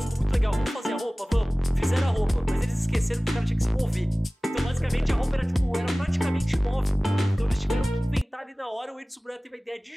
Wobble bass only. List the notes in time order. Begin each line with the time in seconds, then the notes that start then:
0.20 G1
1.32 F1
1.84 F2
2.16 F1
3.60 A1
4.91 D#1
6.53 G1
7.05 G2
7.38 G1